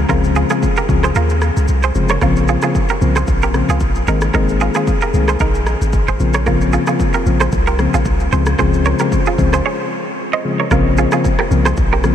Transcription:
0.09 C#2 C#3 F3 G#3 C4 F4 A#4, kick, cross-stick, shaker
0.24 shaker
0.35 F4 G#4, shaker
0.50 C#3 F3 G#3 C4 F4 G#4, cross-stick, shaker
0.63 kick, shaker
0.76 G4 A#4, shaker
0.89 C#2 C#3 F3 G#3 C4, kick, shaker
1.03 G#4 C5, cross-stick, shaker
1.15 D#2 F4 A#4, shaker
1.30 shaker
1.41 cross-stick, shaker
1.57 C#2, shaker
1.68 C2, shaker
1.83 G#4 C5, shaker
1.95 F1 C#3 F3 G#3 C4, shaker
2.09 A#4 C#5, cross-stick, shaker
2.21 A#1 C#3 F3 A#3 C4 F4 A#4, kick, cross-stick, shaker
2.36 shaker
2.48 F4 G#4, shaker
2.62 C#3 F3 A#3 C4 F4 G#4, cross-stick, shaker
2.75 kick, shaker
2.89 G4 A#4, shaker
3.01 C2 C#3 F3 A#3 C4, shaker
3.16 G#4 C5, cross-stick, shaker
3.27 A#1, kick, shaker
3.42 G4 A#4, shaker
3.54 C#3 F3 A#3 C4, cross-stick, shaker
3.69 C#2 F4 G#4, shaker
3.80 A#1, kick, shaker
3.95 shaker
4.07 G#1 D#3 G#3 A#3 C4 D#4 A#4, shaker
4.21 cross-stick, shaker
4.34 G#1 D#3 G#3 A#3 C4 D#4 A#4, kick, cross-stick, shaker
4.49 shaker
4.60 F4 G#4, shaker
4.75 D#3 G#3 A#3 C4 F4 G#4, cross-stick, shaker
4.87 kick, shaker
5.01 G4 A#4, shaker
5.14 C2 D#3 G#3 A#3 C4, shaker
5.28 G#4 C5, cross-stick, shaker
5.40 A#1 D#4 A#4, kick, shaker
5.55 shaker
5.66 cross-stick, shaker
5.81 G#1, shaker
5.93 kick, shaker
6.08 G#1 G#4 C5, shaker
6.20 A#1 C#3 F3 A#3 C4, shaker
6.34 A#4 C#5, cross-stick, shaker
6.46 C#3 F3 A#3 C4 F4 A#4, kick, cross-stick, shaker
6.61 shaker
6.73 F4 G#4, shaker
6.87 C#3 F3 A#3 C4 F4 G#4, cross-stick, shaker
7.00 kick, shaker
7.13 G4 A#4, shaker
7.26 A#1 C#3 F3 A#3 C4, shaker
7.40 G#4 C5, cross-stick, shaker
7.52 C2, kick, shaker
7.67 G4 A#4, shaker
7.79 C#3 F3 A#3 C4, cross-stick, shaker
7.94 A#1 F4 G#4, shaker
8.05 C2, kick, shaker
8.20 shaker
8.32 C#2 C#3 F3 G#3 C4 G#4 C5, shaker
8.46 cross-stick, shaker
8.59 C#2 C#3 F3 G#3 C4 G#4 C5, kick, cross-stick, shaker
8.73 shaker
8.85 A#4 C#5, shaker
8.99 C#3 F3 G#3 C4 G4 A#4, cross-stick, shaker
9.12 kick, shaker
9.26 F4 G#4, shaker
9.38 C#2 C#3 F3 G#3 C4, kick, shaker
9.53 G#4 C5, cross-stick, shaker
9.66 G#4 C#5
10.33 C5 D#5
10.45 C#3 F3 G#3 C4
10.60 A#4 C#5
10.71 A#1 C#3 F3 A#3 C4 F4 A#4, kick, cross-stick, shaker
10.97 F4 G#4, shaker
11.12 C#3 F3 A#3 C4 F4 G#4, cross-stick, shaker
11.24 kick, shaker
11.39 G4 A#4, cross-stick
11.50 C2 C#3 F3 A#3 C4, shaker
11.65 G#4 C5, cross-stick, shaker
11.77 A#1, kick, shaker
11.93 G4 A#4
12.04 C#3 F3 A#3 C4, cross-stick, shaker

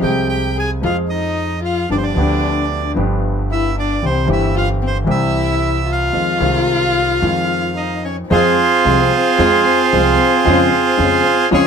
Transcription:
0.00 C2 C3 F3 G#3 C4 G4 G#4 G5
0.29 G4 G5
0.57 G#4 G#5
0.82 F2 F3 G#3 C4 F4 F5
0.86 G#4
1.10 D#4 D#5
1.63 F4 F5
1.90 G1 G2 F3 B3 D4 G4 D5
1.98 C4 C5
2.04 D4 D5
2.15 D2 D3 F3 B3 D4 G4
2.95 G1 G2 F3 B3 D4 G4
3.51 E4 E5
3.79 D4 D5
4.02 C2 C3 E3 G3 C4 G4 C5
4.25 G1 G2 E3 G3 C4
4.30 E4 G4 E5
4.56 F4 F5
4.82 C4
4.87 C5
5.04 C2 C3 E3 G3 C4 G4
5.10 E4 E5
5.89 F4 F5
6.13 F2 D#3 F3 G#3 C4 F4
6.38 C2 C3 D#3 G#3 C4
6.42 F4
7.20 F2 D#3 F3 G#3 C4 F4
7.77 D#4 D#5
8.04 C#4 C#5
8.30 F2 F3 G#3 C4 F4 G#4 C5
8.85 C2 C3 F3 G#3 C4 F4 G#4
9.38 F2 F3 G#3 C4 F4 G#4
9.93 C2 C3 F3 G#3 C4 F4 G#4
10.45 F2 C#3 F3 G#3 C4 C#4 F4
10.97 F2 C#3 F3 G#3 C4 C#4 F4
11.51 F2 C#3 F3 G#3 C4 C#4 F4 G#4 C#5

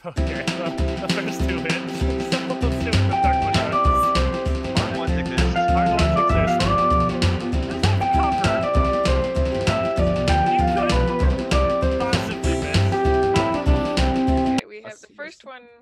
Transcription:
0.16 C3 G3 C4 E4 G4, kick, snare
0.27 snare
0.33 C4 E4 G4, snare
0.47 G3 C4 E4 G4, snare, hi-hat pedal
0.65 C4 E4 G4, snare
0.78 C3 G3 C4 E4 G4, kick, snare
0.88 snare
0.96 C4 E4 G4, snare
1.08 G3 C4 E4 G4, snare, hi-hat pedal
1.26 C4 E4 G4, snare
1.39 C3 G3 C4 E4 G4, kick, snare
1.48 snare
1.57 C4 E4 G4, snare
1.69 G3 C4 E4 G4, snare, hi-hat pedal
1.87 C4 E4 G4, snare
1.95 snare
1.99 C3 G3 C4 E4 G4, kick, snare
2.10 snare
2.18 C4 E4 G4, snare
2.30 G3 C4 E4 G4, snare, hi-hat pedal
2.48 C4 E4 G4, snare
2.61 C2 C3 G3 C4 E4 G4, kick, snare
2.72 snare
2.79 E2 C4 E4 G4, snare
2.92 G2 G3 C4 E4 G4, snare, hi-hat pedal
3.09 C4 E4 G4 G5, muted upright bass stroke, snare
3.23 A2 C3 G3 C4 E4 G4, kick, snare
3.33 snare
3.40 G2 C4 E4 G4, snare
3.53 A2 G3 C4 E4 G4 E5, snare, hi-hat pedal
3.72 C4 E4 G4 D5, muted upright bass stroke, snare
3.84 C2 C3 G3 C4 E4 G4 D5, kick, snare
4.02 C4 E4 G4, muted upright bass stroke, snare
4.14 C2 G3 C4 E4 G4 C5, snare, hi-hat pedal
4.32 C4 E4 G4, snare
4.45 E2 C3 G3 C4 E4 G4, kick, snare
4.55 snare
4.63 G2 C4 E4 G4, snare
4.75 A2 G3 C4 E4 G4, snare, hi-hat pedal
4.94 C4 E4 G4, muted upright bass stroke, snare
5.07 F1 F3 C4 F4 A4, kick, snare
5.25 A1 C4 F4 A4, snare
5.37 C2 F3 C4 F4 A4, snare, hi-hat pedal
5.55 C4 F4 A4 F5, snare
5.68 D2 F3 C4 F4 A4, kick, snare
5.77 snare
5.86 C2 C4 F4 A4, snare
5.97 D2 F3 C4 F4 E5, snare, hi-hat pedal
6.01 A4
6.16 F4 A4 D5, muted upright bass stroke, snare
6.20 C4
6.29 G1 G2 D3 F3 B3 F4 G4 E5, kick, snare
6.47 F3 B3 F4 G4 F5, snare
6.59 G1 F3 B3 F4 G4 D5, snare, hi-hat pedal
6.78 F3 B3 F4 G4, snare
6.90 B1 G2 D3 F3 B3 F4 G4, kick, snare
7.00 snare
7.09 D2 F3 B3 F4 G4, snare
7.15 C5
7.22 F2 F3 B3 F4 G4, snare, hi-hat pedal
7.40 F3 B3 F4 G4, snare
7.52 C2 C3 G3 C4 E4 G4, kick, snare
7.63 snare
7.70 E2 C4 E4 G4, snare
7.82 G2 G3 C4 E4 G4, snare, hi-hat pedal
8.01 C4 E4 G4 G5, muted upright bass stroke, snare
8.13 A2 C3 G3 C4 E4 G4, kick, snare
8.23 snare
8.30 G2 C4 E4 G4, snare
8.38 snare
8.43 A2 G3 C4 E4 G4 E5, snare, hi-hat pedal
8.61 C4 E4 G4 D5, muted upright bass stroke, snare
8.74 C2 C3 G3 C4 E4 G4 D5, kick, snare
8.85 snare
8.92 C4 E4 G4, snare
9.03 C2 G3 C4 E4 G4, snare, hi-hat pedal
9.08 C5
9.22 C4 E4 G4, snare
9.35 E2 C3 G3 C4 E4 G4, kick, snare
9.45 snare
9.52 G2 C4 E4 G4, snare
9.61 snare
9.65 A2 G3 C4 E4 E5, snare, hi-hat pedal
9.83 C4 E4 G4, muted upright bass stroke, snare
9.96 G1 G2 D3 F3 B3 F4 G4 D5, kick, snare
10.07 snare
10.14 B1 F3 B3 F4 G4, snare
10.26 D2 F3 B3 F4 G4 G5, snare, hi-hat pedal
10.44 F3 B3 F4 G4 G5, snare
10.58 F2 G2 D3 F3 B3 F4 G4 F5, kick, snare
10.68 snare
10.76 D2 F3 B3 F4 G4 D5, snare
10.88 B1 F3 B3 F4 G4 B4, snare, hi-hat pedal
11.06 F3 B3 F4 G4 B4, snare
11.19 C2 C3 G3 C4 E4 G4 C5, kick, snare
11.30 snare
11.38 C4 E4 G4, snare
11.50 C2 G3 C4 E4 G4 D5, snare, hi-hat pedal
11.68 C4 E4 G4, muted upright bass stroke, snare
11.81 E2 C3 G3 C4 E4 G4 C5, kick, snare
11.91 snare
11.99 G2 C4 E4 G4, snare
12.12 A2 G3 C4 E4 G4, snare, hi-hat pedal
12.30 C4 E4 G4, muted upright bass stroke, snare
12.43 C2 C3 G3 C4 E4 G4, kick, snare, crash
12.60 E2 C4 E4 G4, snare
12.73 G2 G3 C4 E4 G4, snare, hi-hat pedal
12.91 C4 E4 G4, muted upright bass stroke, snare
13.04 A2 C3 G3 C4 E4 G4, kick, snare
13.14 snare
13.22 G2 C4 E4 G4, snare
13.34 A2 G3 C4 E4 G4, snare, hi-hat pedal
13.52 C4 D4 E4 G4, muted upright bass stroke, snare
13.66 C2 C3 G3 C4 D4 E4 G4, kick, snare
13.76 snare
13.83 C4 E4 G4, muted upright bass stroke, snare
13.96 C2 G3 C4 E4 G4, snare, hi-hat pedal
14.14 C4 E4 G4, snare
14.27 E2 C3 G3 C4 E4 G4, kick, snare
14.37 snare
14.45 G2 C4 E4 G4, snare

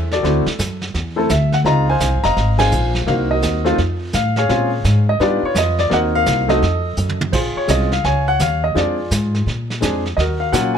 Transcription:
Already playing: E2
0.11 F#4 A4 D5, snare
0.23 D2 A3 C4 E4 F#4, brush sweep, snare
0.46 muted upright bass stroke, snare
0.59 F#2, snare, hi-hat pedal
0.82 snare
0.94 E2, brush sweep, snare
1.16 A3 C4 E4 A4
1.29 D2 E5, snare, hi-hat pedal
1.52 F#5, snare
1.64 C#2 G#3 C4 D#4 F4 D#5 F5 A#5, brush sweep, snare
1.90 C5 F5 G#5
2.00 C2, snare, hi-hat pedal
2.13 G#1
2.24 F1 D#5 F5 A#5, snare
2.37 G#1, brush sweep, snare
2.58 G#3 C4 D#4 G#4 C5 F5 G#5, snare, ride
2.72 A#1, hi-hat pedal
2.95 snare
3.07 C2 A#3 C4 D#4 F#4 A#4 F5, brush sweep, snare
3.31 F#4 A#4 D#5
3.42 D#2, snare, hi-hat pedal
3.65 A3 C4 D#4 F4, snare
3.78 F2, brush sweep, snare
4.13 A2 F5, snare, hi-hat pedal
4.36 G#4 C#5 F5, snare
4.49 A#2 G#3 C4 C#4 F4, brush sweep, snare
4.84 G#2, snare, hi-hat pedal
5.09 D#5
5.20 G2 B3 D4 D#4 F4 G4 B4 D5, brush sweep, snare
5.43 C#5, muted upright bass stroke
5.55 F2 D#5, snare, hi-hat pedal
5.79 D5, snare
5.90 D#2 A#3 C4 D#4 F#4 A#4 D#5 F#5, brush sweep, snare
6.15 A#4 F5
6.26 C2, snare, hi-hat pedal
6.48 A3 C4 D#4 F#4 A4 D#5, snare
6.62 F2, brush sweep, snare
6.97 F#2, hi-hat pedal
7.09 high tom
7.21 high tom
7.33 A#1 F4 G#4 C5, brush sweep, kick, snare, crash
7.55 C#5, muted upright bass stroke
7.67 C2 G#3 C4 C#4 F4 D#5, snare, hi-hat pedal
7.92 F5, snare
8.04 C#2 C#5 F5 G#5, brush sweep, snare
8.28 F#5
8.39 D#2 F5, snare, hi-hat pedal
8.64 D#5
8.74 F2 G#3 C4 D4 F4 D5, brush sweep, snare
8.79 F4 G#4
9.11 G#2, snare, hi-hat pedal
9.35 snare
9.46 A#2, brush sweep, snare
9.70 snare
9.81 F2 G#3 C4 D4 G#4, snare, hi-hat pedal
10.06 snare
10.17 D#2 F#4 A#4 D#5, brush sweep, snare
10.40 F5
10.52 A#2 F#3 A#3 C#4 F4 F#5, snare, hi-hat pedal

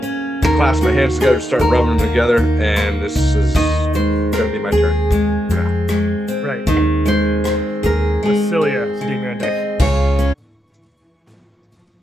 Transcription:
Already playing: F#3 A#3 G#4
0.02 C#4, shaker
0.42 D#2 D#3 A#4, kick, shaker
0.81 A#3 F#4, shaker
1.21 D#4 G#4, cross-stick, shaker
1.59 D#2 F#4 A#4, kick, shaker
1.98 A#3, kick, shaker
2.37 D#2 D#4, shaker
2.76 A#3, cross-stick, shaker
3.16 C#2 D#4, kick, shaker
3.55 D#2 D#3 D#5, kick, shaker
3.94 G#3 C5, shaker
4.33 C4 A#4, cross-stick, shaker
4.72 D#2 G#4, shaker
5.11 G#3, kick, shaker
5.49 F2 C4, shaker
5.88 G#3, cross-stick, shaker
6.28 C4, shaker
6.67 D#2 D#3 D#4, kick, shaker
7.06 G#3 C5, shaker
7.44 C4, cross-stick, shaker
7.83 D#2 G#4 A#4, kick, shaker
8.23 G#3 G#4
8.61 C4
9.01 G#3
9.40 C4 D#5
9.80 C#2 C#3 F4 C#5, kick, crash
10.19 C#4, shaker

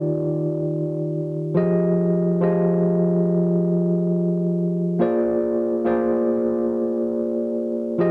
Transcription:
Already playing: D#3 D#4 F4 G4 D5
1.54 F3 F4 G4 G#4 D#5
2.41 F3 F4 G4 G#4 D#5
4.99 A#3 F4 G#4 C5 D5
5.84 A#3 F4 G#4 C5 D5
7.98 F3 F4 G4 G#4 D#5

